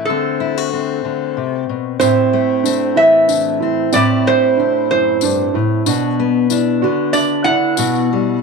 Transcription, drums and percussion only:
2.01 tambourine medium
2.65 tambourine medium
3.29 tambourine medium
3.93 tambourine loud
5.21 tambourine medium
5.86 tambourine loud
6.50 tambourine loud
7.13 tambourine medium
7.77 tambourine loud
7.95 tambourine soft

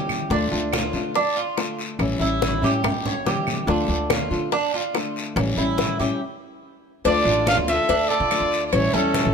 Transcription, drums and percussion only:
0.09 high conga medium
0.09 short guiro medium
0.09 claves medium
0.31 high bongo medium
0.31 long guiro medium
0.52 high conga soft
0.73 high bongo medium
0.73 high conga medium
0.73 short guiro medium
0.73 claves medium
0.93 high conga soft
0.93 short guiro medium
1.15 high bongo medium
1.15 high conga soft
1.15 long guiro medium
1.37 high conga soft
1.57 high bongo medium
1.57 low bongo medium
1.57 high conga soft
1.57 short guiro medium
1.57 claves medium
1.79 short guiro medium
1.99 high bongo medium
1.99 high conga soft
1.99 long guiro medium
1.99 claves medium
2.21 high bongo soft
2.21 high conga soft
2.42 high bongo medium
2.42 high conga loud
2.42 short guiro medium
2.63 high bongo soft
2.63 short guiro medium
2.84 high bongo medium
2.84 high conga soft
2.84 low conga medium
2.84 long guiro medium
2.84 claves medium
3.06 high bongo soft
3.06 high conga soft
3.06 low conga medium
3.26 high bongo medium
3.26 low bongo medium
3.26 high conga medium
3.26 short guiro medium
3.47 high conga medium
3.47 short guiro medium
3.47 claves medium
3.68 high bongo medium
3.68 high conga soft
3.68 long guiro medium
3.90 high conga soft
4.10 high bongo medium
4.10 high conga loud
4.10 short guiro medium
4.10 claves medium
4.31 high conga soft
4.31 short guiro medium
4.52 high bongo medium
4.52 high conga soft
4.52 long guiro medium
4.74 high conga soft
4.94 high bongo medium
4.94 low bongo medium
4.94 high conga soft
4.94 short guiro medium
4.94 claves medium
5.16 short guiro medium
5.37 high bongo medium
5.37 long guiro medium
5.37 claves medium
5.57 high bongo soft
5.57 high conga soft
5.78 high bongo medium
5.78 high conga loud
5.78 short guiro medium
6.00 high bongo soft
6.00 short guiro medium
7.05 cowbell loud
7.05 high conga soft
7.05 long guiro medium
7.26 high conga soft
7.47 cowbell medium
7.47 high conga loud
7.47 short guiro medium
7.47 claves medium
7.68 cowbell medium
7.68 high conga soft
7.68 short guiro medium
7.89 cowbell loud
7.89 high conga soft
7.89 long guiro medium
8.10 high conga soft
8.31 cowbell medium
8.31 high conga soft
8.31 short guiro medium
8.31 claves medium
8.51 short guiro medium
8.72 cowbell loud
8.72 high conga soft
8.72 long guiro medium
8.72 claves medium
8.94 high conga soft
9.14 cowbell medium
9.14 high conga loud
9.14 short guiro medium

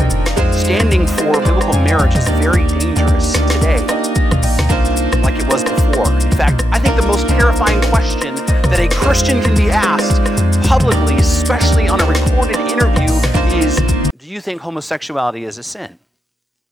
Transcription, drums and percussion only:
0.10 shaker loud
0.26 cross-stick medium
0.26 snare medium
0.26 shaker medium
0.37 kick loud
0.37 shaker medium
0.53 shaker medium
0.64 shaker loud
0.80 cross-stick loud
0.80 shaker medium
0.91 kick loud
0.91 shaker medium
1.07 shaker medium
1.18 cross-stick loud
1.18 shaker loud
1.34 cross-stick loud
1.34 shaker medium
1.45 kick loud
1.45 shaker medium
1.61 cross-stick medium
1.61 shaker medium
1.73 shaker medium
1.88 shaker medium
1.99 kick loud
1.99 shaker medium
2.15 mid tom loud
2.15 shaker medium
2.26 cross-stick loud
2.26 shaker loud
2.42 shaker medium
2.53 kick loud
2.53 shaker medium
2.69 shaker medium
2.81 shaker loud
2.96 shaker medium
3.08 kick loud
3.08 shaker medium
3.24 shaker medium
3.34 cross-stick medium
3.34 snare medium
3.34 shaker loud
3.50 cross-stick loud
3.50 snare medium
3.50 shaker medium
3.61 kick loud
3.61 shaker medium
3.77 shaker medium
3.89 cross-stick loud
3.89 shaker medium
4.04 shaker medium
4.15 kick loud
4.15 shaker medium
4.31 cross-stick medium
4.31 mid tom loud
4.31 shaker medium
4.43 open hi-hat medium
4.43 shaker loud
4.58 cross-stick medium
4.58 snare medium
4.58 mid tom medium
4.58 shaker medium
4.70 kick loud
4.70 shaker medium
4.85 shaker medium
4.97 shaker loud
5.12 cross-stick loud
5.12 shaker medium
5.24 kick medium
5.24 shaker medium
5.40 shaker medium
5.51 cross-stick loud
5.51 shaker loud
5.66 cross-stick loud
5.66 shaker medium
5.78 kick loud
5.78 shaker medium
5.93 cross-stick loud
5.93 shaker medium
6.05 shaker medium
6.20 shaker medium
6.32 kick loud
6.32 shaker medium
6.48 mid tom loud
6.48 shaker medium
6.59 cross-stick loud
6.59 shaker loud
6.75 shaker medium
6.86 kick loud
6.86 shaker medium
7.01 shaker medium
7.13 shaker loud
7.28 shaker medium
7.40 kick loud
7.40 shaker medium
7.56 shaker medium
7.67 cross-stick loud
7.67 snare medium
7.67 shaker loud
7.82 cross-stick loud
7.82 snare medium
7.82 shaker medium
7.94 kick loud
7.94 shaker medium
8.10 shaker medium
8.21 cross-stick loud
8.21 shaker medium
8.37 shaker medium
8.48 kick loud
8.48 shaker medium
8.64 cross-stick medium
8.64 mid tom loud
8.64 shaker medium
8.75 shaker loud
8.91 cross-stick medium
8.91 snare medium
8.91 shaker medium
9.02 kick loud
9.02 shaker medium
9.18 shaker medium
9.29 shaker loud
9.45 cross-stick loud
9.45 shaker medium
9.56 kick loud
9.56 shaker medium
9.72 shaker medium
9.83 cross-stick loud
9.83 shaker loud
9.99 cross-stick loud
9.99 shaker medium
10.10 kick loud
10.10 shaker medium
10.26 cross-stick medium
10.26 shaker medium
10.37 shaker medium
10.53 shaker medium
10.64 kick loud
10.64 shaker medium
10.80 mid tom loud
10.80 shaker medium
10.92 cross-stick loud
10.92 shaker loud
11.07 shaker medium
11.18 kick loud
11.18 shaker medium
11.34 shaker medium
11.46 shaker loud
11.61 shaker medium
11.73 kick loud
11.73 shaker medium
11.88 shaker medium
11.99 cross-stick medium
11.99 snare medium
11.99 shaker loud
12.15 cross-stick loud
12.15 snare medium
12.15 shaker medium
12.26 kick loud
12.26 shaker medium
12.42 shaker medium
12.54 cross-stick loud
12.54 shaker medium
12.69 shaker medium
12.80 kick loud
12.80 shaker medium
12.96 cross-stick medium
12.96 mid tom loud
12.96 shaker medium
13.08 open hi-hat medium
13.08 shaker loud
13.23 cross-stick loud
13.23 snare medium
13.23 mid tom medium
13.23 shaker medium
13.35 kick loud
13.35 low conga medium
13.35 shaker medium
13.50 shaker medium
13.62 shaker loud
13.77 cross-stick loud
13.77 high conga medium
13.77 shaker medium
13.89 kick loud
13.89 shaker medium
14.05 high conga medium
14.05 shaker medium

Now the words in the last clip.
standing for biblical marriage is very dangerous today, right? Like it was before. In fact, I think the most terrifying question that a Christian can be asked publicly, especially on a recorded interview, is Do you think homosexuality is a sin?